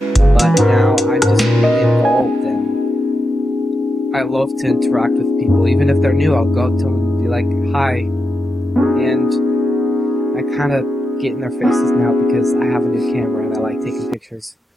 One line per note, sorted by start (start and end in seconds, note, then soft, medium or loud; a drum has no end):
0.00 0.51 G#3 medium
0.00 0.52 C#4 medium
0.00 0.53 E4 medium
0.00 0.54 F#4 medium
0.00 0.53 B4 medium
0.15 0.34 C#3 medium
0.15 kick loud
0.15 closed hi-hat soft
0.39 0.53 E3 medium
0.39 closed hi-hat medium
0.54 0.89 G#2 loud
0.54 2.17 C#4 medium
0.54 2.18 D#4 medium
0.54 1.39 B4 medium
0.54 closed hi-hat medium
0.59 2.19 F#4 medium
0.59 1.39 A#4 medium
0.98 1.08 G#2 soft
0.98 closed hi-hat medium
1.22 1.41 G#2 medium
1.22 cross-stick medium
1.22 closed hi-hat medium
1.39 1.71 A#2 medium
1.39 1.62 B4 medium
1.39 snare loud
1.39 closed hi-hat medium
1.63 2.02 D#5 medium
1.81 1.99 A#2 medium
2.05 2.43 G#5 medium
2.19 4.63 B3 medium
2.19 4.63 C#4 medium
2.19 4.64 D#4 medium
2.24 4.65 F#4 medium
2.24 4.66 G#4 medium
4.67 5.49 B3 medium
4.67 5.49 C#4 medium
4.67 5.50 D#4 medium
4.67 5.51 F4 medium
4.67 5.51 G#4 medium
5.47 8.73 F#2 medium
5.47 8.74 A#3 medium
5.47 8.75 C#4 medium
5.51 8.75 D#4 medium
5.51 8.76 E4 medium
5.51 8.77 G#4 medium
8.76 11.61 B3 medium
8.76 11.62 C#4 medium
8.76 8.86 D4 medium
8.81 11.63 F#4 medium
8.81 11.64 G#4 medium
8.85 11.66 D#4 medium
11.63 14.07 B3 medium
11.63 14.08 C#4 medium
11.63 14.09 E4 medium
11.69 14.10 F#4 medium
11.69 14.11 G#4 medium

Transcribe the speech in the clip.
but now I'm just really involved and I love to interact with people. Even if they're new, I'll go up to them and be like, hi. And I kind of get in their faces now because I have a new camera and I like taking pictures.